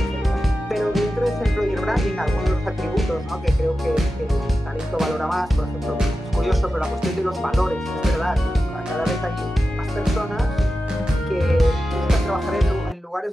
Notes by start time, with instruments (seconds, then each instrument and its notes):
Already playing: fingered electric bass C2, grand piano G2, tonewheel organ G3 A#3 C#4 D#4 G4, tenor saxophone A#4, string section D#5 G5 A#5
0.22 grand piano A#3 D#4 G4 C5, tenor saxophone G4, kick, closed hi-hat
0.33 grand piano A#3 D#4 G4 C#5, snare
0.44 fingered electric bass A#1, kick, closed hi-hat
0.73 grand piano A#3 D#4 G4 C5, tenor saxophone D#4, closed hi-hat
0.94 fingered electric bass A1, tenor saxophone G4, snare, closed hi-hat
1.25 grand piano A#3 D#4 G4 D#5, closed hi-hat
1.44 fingered electric bass G#1, grand piano G#2, tonewheel organ F#3 G#3 F#4, tenor saxophone G#4, string section F#5 G#5, kick, closed hi-hat
1.68 tenor saxophone A#4
1.75 grand piano G#3 D#4 F#4 C#5, tenor saxophone G#4, closed hi-hat
1.85 grand piano G#3 D#4 F#4 C#5
1.96 fingered electric bass A#1, kick, snare, closed hi-hat
2.25 grand piano G#3 D#4 F#4 C5, kick, closed hi-hat
2.35 grand piano G#3 D#4 F#4 C#5, snare
2.46 fingered electric bass G#1, grand piano G#2, tonewheel organ C4, string section C6, kick, closed hi-hat
2.77 grand piano G#3 D#4 F#4 C5, snare, closed hi-hat
2.96 fingered electric bass D2, grand piano F#5, kick, snare, closed hi-hat
3.27 grand piano G#5, closed hi-hat
3.46 fingered electric bass C#2, grand piano C#3, tonewheel organ A#3 C#4 F4 G#4, string section C#5 F5 A#5, kick, closed hi-hat, tambourine
3.78 grand piano A#3 F4 G#4 C#5, closed hi-hat, tambourine
3.88 grand piano A#3 F4 G#4 C#5
3.98 fingered electric bass C2, kick, snare, clap, closed hi-hat, tambourine
4.28 fingered electric bass A#1, grand piano A#3 F4 G#4 C#5, kick, closed hi-hat, tambourine
4.38 grand piano A#3 F4 G#4 C#5, snare
4.49 fingered electric bass G#1, kick, closed hi-hat, tambourine
4.80 grand piano D#5, clap, closed hi-hat, tambourine
5.00 fingered electric bass D#2, grand piano F5, snare, clap, closed hi-hat, tambourine
5.31 grand piano G#5, closed hi-hat, tambourine
5.49 fingered electric bass D2, grand piano D3, tonewheel organ D4, string section D5 G#5, kick, closed hi-hat, tambourine
5.82 grand piano A#3 F4 G#4 D5, closed hi-hat, tambourine
5.91 grand piano A#3 F4 G#4 D5
6.00 fingered electric bass A#1, kick, snare, clap, closed hi-hat, tambourine
6.33 grand piano A#3 F4 G#4 D5, kick, closed hi-hat, tambourine
6.43 grand piano A#3 F4 G#4 A#4
6.52 fingered electric bass C2, kick, closed hi-hat, tambourine
6.83 grand piano A#3 F4 G#4 F5, clap, closed hi-hat, tambourine
7.03 fingered electric bass E2, snare, clap, closed hi-hat, tambourine
7.35 grand piano A#3 F4 G#4 F5, tenor saxophone A#4, closed hi-hat, tambourine
7.52 fingered electric bass D#2, grand piano D#3, tonewheel organ F#3 C#4 F#4, string section C#5 D#5 F#5, kick, closed hi-hat, tambourine
7.86 grand piano A#3 D#4 F#4 C#5, closed hi-hat, tambourine
7.94 grand piano A#3 D#4 F#4 C#5
8.04 fingered electric bass C2, kick, snare, clap, closed hi-hat, tambourine
8.36 grand piano A#3 D#4 F#4 C#5, tenor saxophone F#4, kick, closed hi-hat, tambourine
8.44 grand piano A#3 D#4 F#4 A#4
8.55 fingered electric bass A#1, tenor saxophone F4, kick, closed hi-hat, tambourine
8.86 grand piano A#3 D#4 F#4 D#5, tenor saxophone F#4, clap, closed hi-hat, tambourine
9.06 fingered electric bass A1, snare, clap, closed hi-hat, tambourine
9.36 grand piano A#3 D#4 F#4 G#4, closed hi-hat, tambourine
9.55 fingered electric bass G#1, grand piano G#2, tonewheel organ C#3 G#3 D#4 G#4, tenor saxophone G#4, string section G#5 C#6, kick, closed hi-hat, tambourine
9.87 grand piano G#3 C#4 D#4 C#5, tenor saxophone F4, closed hi-hat, tambourine
9.96 grand piano G#3 C#4 D#4 C#5
10.07 fingered electric bass A#1, kick, snare, clap, closed hi-hat, tambourine
10.38 grand piano G#3 C#4 D#4 A#4, tenor saxophone D#4, kick, closed hi-hat, tambourine
10.47 grand piano G#3 C#4 D#4 C#5
10.56 fingered electric bass G#1, grand piano G#2, tonewheel organ C3, string section C5 C6, kick, snare, tambourine
10.89 grand piano G#3 C4 D#4 C5, clap, high tom, tambourine
11.00 high tom
11.08 fingered electric bass D2, horn section D#4 A#4, kick, clap, mid tom, tambourine
11.41 grand piano G#3 C4 D#4 C5, floor tom, tambourine
11.50 floor tom
11.59 fingered electric bass C#2, grand piano C#3, tonewheel organ F3 C4 D#4 F4 G#4, horn section C4 F4 G#4, kick, crash, tambourine
11.91 grand piano G#3 C#4 D#4 F4 C5, ride, tambourine
11.99 grand piano G#3 C#4 D#4 F4 C5
12.10 fingered electric bass D#2, horn section D#4 F4 C5, kick, snare, clap, ride, tambourine
12.41 grand piano G#3 C#4 D#4 F4 C#5, ride, tambourine
12.51 grand piano G#3 C#4 D#4 F4 C5, snare
12.60 fingered electric bass G#1, horn section F4 G#4 C#5, kick, ride, tambourine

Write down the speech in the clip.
ofertas. Pero dentro de ese employer branding, algunos de los atributos ¿no? que creo que, que el talento valora más, por ejemplo, es curioso, pero la cuestión de los valores, es verdad, cada vez hay más personas que buscan trabajar en, lugares